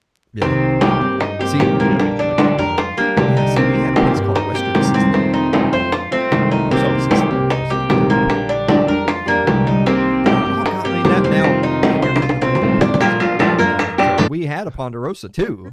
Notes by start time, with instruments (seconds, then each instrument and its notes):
0.41 upright bass C2, steel-string acoustic guitar C3 D#3 A#3 C4 G4, cuban tres C4, high bongo, high conga
0.62 high conga
0.81 steel-string acoustic guitar C3 D#3 A#3 C4 G4, cuban tres G4, high bongo, high conga
1.00 upright bass G2, steel-string acoustic guitar A#3 C4 G4, high bongo
1.20 cuban tres D#4, muted steel-string acoustic guitar stroke, high bongo, high conga
1.39 steel-string acoustic guitar A#3 C4 G4, cuban tres G4, high bongo, high conga
1.59 upright bass A#1, steel-string acoustic guitar C3 D#3 A#3 C4 G4, high bongo, low bongo, high conga
1.80 cuban tres A#3, high bongo, high conga
1.98 steel-string acoustic guitar D3 G3 D4 G4, high bongo, high conga
2.19 cuban tres D4, high bongo, high conga
2.38 steel-string acoustic guitar D3 G3 D4 G4, high bongo, high conga
2.57 upright bass F2, steel-string acoustic guitar G3 D4 G4, cuban tres A#4, high bongo, high conga
2.77 cuban tres F4, muted steel-string acoustic guitar stroke, high bongo, high conga
2.97 upright bass D2, steel-string acoustic guitar G3 D4 G4, cuban tres A#3, high bongo, high conga
3.17 upright bass C2, steel-string acoustic guitar D3 G3 D4 G4, high bongo, low bongo, high conga
3.37 cuban tres D#4
3.56 steel-string acoustic guitar C3 D#3 A#3 C4 G4, cuban tres C4, high bongo, high conga
3.76 high conga
3.96 steel-string acoustic guitar C3 D#3 A#3 C4 G4, cuban tres G4, high bongo, high conga
4.15 upright bass G2, steel-string acoustic guitar A#3 C4 G4, high bongo
4.34 cuban tres D#4, muted steel-string acoustic guitar stroke, high bongo, high conga
4.54 steel-string acoustic guitar A#3 C4 G4, cuban tres G4, high bongo, high conga
4.74 upright bass F2, steel-string acoustic guitar C3 D#3 A#3 C4 G4, high bongo, low bongo, high conga
4.94 cuban tres C4, high bongo, high conga
5.13 steel-string acoustic guitar C3 D#3 A3 C4 F4, high bongo, high conga
5.34 cuban tres D#4, high bongo, high conga
5.53 steel-string acoustic guitar C3 D#3 A3 C4 F4, high bongo, high conga
5.72 upright bass F2, steel-string acoustic guitar A3 C4 F4, cuban tres C5, high bongo, high conga
5.92 cuban tres F4, muted steel-string acoustic guitar stroke, high bongo, high conga
6.11 upright bass D2, steel-string acoustic guitar A3 C4 F4, cuban tres C4, high bongo, high conga
6.31 upright bass C2, steel-string acoustic guitar C3 D#3 A3 C4 F4, high bongo, low bongo, high conga
6.51 cuban tres D#4, high conga
6.71 steel-string acoustic guitar C3 D#3 A#3 C4 G4, cuban tres C4, high bongo, high conga
6.91 high conga
7.11 steel-string acoustic guitar C3 D#3 A#3 C4 G4, cuban tres G4, high bongo, high conga
7.30 upright bass C2, steel-string acoustic guitar A#3 C4 G4, high bongo
7.50 cuban tres D#4, muted steel-string acoustic guitar stroke, high bongo, high conga
7.70 steel-string acoustic guitar A#3 C4 G4, cuban tres G4, high bongo, high conga
7.89 upright bass A#1, steel-string acoustic guitar C3 D#3 A#3 C4 G4, high bongo, low bongo, high conga
8.09 cuban tres A#3, high bongo, high conga
8.29 steel-string acoustic guitar D3 G3 D4 G4, high bongo, high conga
8.49 cuban tres D4, high bongo, high conga
8.68 steel-string acoustic guitar D3 G3 D4 G4, high bongo, high conga
8.87 upright bass F2, steel-string acoustic guitar G3 D4 G4, cuban tres A#4, high bongo, high conga
9.07 cuban tres F4, muted steel-string acoustic guitar stroke, high bongo, high conga
9.26 steel-string acoustic guitar G3 D4 G4, cuban tres A#3, high bongo, high conga
9.46 upright bass C2, steel-string acoustic guitar D3 G3 D4 G4, high bongo, low bongo, high conga
9.67 cuban tres D#4, high conga
9.86 steel-string acoustic guitar C3 D#3 A#3 C4 G4, cuban tres C4, high bongo
10.06 high conga
10.25 steel-string acoustic guitar C3 D#3 A#3 C4 G4, cuban tres G4, high bongo, high conga
10.45 upright bass G2, steel-string acoustic guitar A#3 C4 G4, high bongo
10.64 cuban tres D#4, muted steel-string acoustic guitar stroke, high bongo, high conga
10.84 steel-string acoustic guitar A#3 C4 G4, cuban tres G4, high bongo, high conga
11.04 upright bass F2, steel-string acoustic guitar C3 D#3 A#3 C4 G4, high bongo, low bongo, high conga
11.24 cuban tres C4, high bongo, high conga
11.43 steel-string acoustic guitar C3 D#3 A3 C4 F4, high bongo, high conga
11.63 cuban tres D#4, high bongo, high conga
11.83 steel-string acoustic guitar C3 D#3 A3 C4 F4, high bongo, high conga
12.02 upright bass C2, steel-string acoustic guitar A3 C4 F4, cuban tres C5, high bongo, high conga
12.16 high bongo
12.22 cuban tres F4, muted steel-string acoustic guitar stroke, high conga
12.29 high bongo
12.41 upright bass C2, steel-string acoustic guitar A3 C4 F4, cuban tres C4, high bongo, high conga
12.55 low bongo
12.61 upright bass A#1, steel-string acoustic guitar C3 D#3 A3 C4 F4, high conga
12.81 cuban tres D4, low bongo, high conga
12.94 low bongo
13.01 steel-string acoustic guitar F3 A3 D4 F4, cuban tres A#3, nylon-string guitar G4, high bongo, high conga, high timbale, maracas
13.20 cuban tres F4, nylon-string guitar F4, high conga, high timbale, maracas
13.39 steel-string acoustic guitar F3 A3 D4 F4, nylon-string guitar A4, high bongo, high conga, high timbale, maracas
13.58 upright bass F2, steel-string acoustic guitar A3 D4 F4, cuban tres A#3, nylon-string guitar A#4, high bongo, maracas
13.79 muted steel-string acoustic guitar stroke, high bongo, high conga, high timbale, maracas
13.98 steel-string acoustic guitar A3 D4 F4, cuban tres D4, nylon-string guitar G4, high bongo, high conga, high timbale, maracas
14.18 upright bass G2, steel-string acoustic guitar F3 A3 D4 F4, nylon-string guitar A4, high bongo, low bongo, high conga, high timbale, maracas